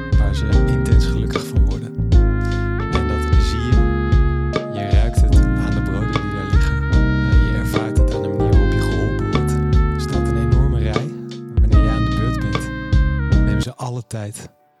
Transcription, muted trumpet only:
Already playing: C5
0.13 C5
0.31 C5
0.37 A#4
2.14 F4
2.79 A4
3.59 G#4
5.37 F4
6.01 G#4
6.56 A#4
6.81 A#4
8.55 C5
9.19 A4
9.74 A4
9.99 G#4
11.74 D#5
12.39 C5
12.94 C5
13.19 A#4

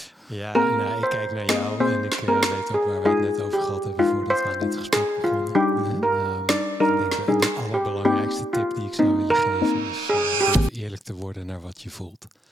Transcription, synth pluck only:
0.55 A#3 C4 G#4
1.49 A#3 C4 G#4
1.80 A#3 C4 G#4
2.28 A#3 C4 G#4
3.05 G#3 D#4 F4
3.99 G#3 D#4 F4
4.61 G#3 D#4 F4
5.55 G3 D4 D#4
6.49 G3 D4 D#4
6.80 G3 D4 D#4
7.28 G3 D4 D#4
8.05 A#3 C4 D#4
8.99 A#3 C4 D#4
9.61 A#3 C4 D#4
10.55 A#3 C4 G#4

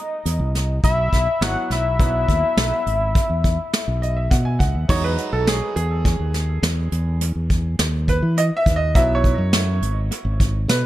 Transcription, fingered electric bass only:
0.25 E2
0.39 C2
0.84 B1
1.13 B1
1.41 G#1
1.70 B1
2.28 D#2
2.57 B1
2.86 G#1
3.30 E2
3.88 B1
4.31 B2
4.60 C#2
4.75 D#2
4.89 E2
5.33 B1
5.76 E2
6.20 D#2
6.62 E2
6.92 E2
7.35 E2
7.79 D#2
8.22 E3
8.66 D#2
8.95 B1
9.38 F#2
9.82 G#1
10.25 G#1
10.68 B2

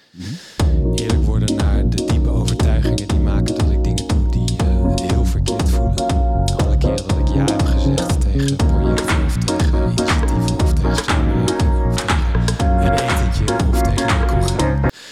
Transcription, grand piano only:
0.59 F#3 A#3 C#4 D#4
0.84 F#3 A#3 C#4 D#4
1.09 F#3 A#3 C#4 D#4
1.47 F#3 A#3 C#4 D#4
1.72 F#3 A#3 C#4 D#4
1.97 F#3 A#3 C#4 D#4
2.59 F#3 A#3 C#4 D#4
2.84 F#3 A#3 C#4 D#4
3.09 F#3 A#3 C#4 D#4
3.47 F#3 A#3 C#4 D#4
4.59 F#3 A#3 C#4 F4
4.84 F#3 A#3 C#4 F4
5.09 F#3 A#3 C#4 F4
5.47 F#3 A#3 C#4 F4
5.72 F#3 A#3 C#4 F4
5.97 F#3 A#3 C#4 F4
6.58 F3 C4 C#4 D#4
6.84 F3 C4 C#4 D#4
7.09 F3 C4 C#4 D#4
7.47 F3 C4 C#4 D#4
7.97 F3 C4 C#4 D#4
8.59 F#3 A#3 C#4 D#4
8.84 F#3 A#3 C#4 D#4
9.09 F#3 A#3 C#4 D#4
9.48 F#3 A#3 C#4 D#4
9.73 F#3 A#3 C#4 D#4
9.97 F#3 A#3 C#4 D#4
10.59 F#3 A#3 C#4 D#4
10.84 F#3 A#3 C#4 D#4
11.09 F#3 A#3 C#4 D#4
11.47 F#3 A#3 C#4 D#4
12.59 F#3 A#3 C#4 F4
12.84 F#3 A#3 C#4 F4
13.09 F#3 A#3 C#4 F4
13.47 F#3 A#3 C#4 F4
13.72 F#3 A#3 C#4 F4
13.97 F#3 A#3 C#4 F4
14.59 F3 C4 C#4 D#4
14.84 F3 C4 C#4 D#4

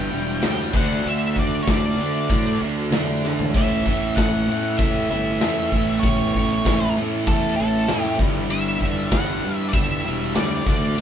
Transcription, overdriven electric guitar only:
Already playing: G2 D3 G3
0.11 G2 D3 G3
0.43 G2 D3 G3
0.75 D3 A3 D4
1.07 D3 A3 D4
1.38 D3 A3 D4
1.69 D3 A3 D4
2.00 D3 A3 D4
2.31 D3 A3 D4
2.62 D3 A3 D4
2.93 D3 A3 D4
3.25 D3 A3 D4
3.55 A2 E3 A3
3.86 A2 E3 A3
4.18 A2 E3 A3
4.49 A2 E3 A3
4.81 A2 E3 A3
5.10 A2 E3 A3
5.42 A2 E3 A3
5.73 A2 E3 A3
6.05 A2 E3 A3
6.36 A2 E3 A3
6.67 A2 E3 A3
6.97 A2 E3 A3
7.29 A2 E3 A3
7.58 A2 E3 A3
7.90 A2 E3 A3
8.19 G2 D3 G3
8.51 G2 D3 G3
8.81 G2 D3 G3
9.13 G2 D3 G3
9.43 G2 D3 G3
9.73 G2 D3 G3
10.03 G2 D3 G3
10.36 G2 D3 G3
10.67 D3 A3 D4

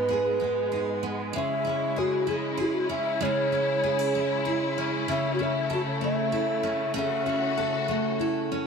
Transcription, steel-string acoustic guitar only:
Already playing: B3 D#4
0.09 G#4
0.40 D#4
0.72 G#4
1.03 B3
1.33 G#3
1.65 E4
1.96 G#4
2.27 E4
2.58 G#4
2.89 C#4
3.21 G#3
3.53 E4
3.83 F#4
3.99 G#4
4.15 E4
4.45 G#4
4.78 C#4
5.08 C#4
5.39 E4
5.70 A4
6.01 E4
6.32 A4
6.63 C#4
6.94 C#4
7.26 E4
7.57 A4
7.88 E4
8.21 A4
8.52 C#4

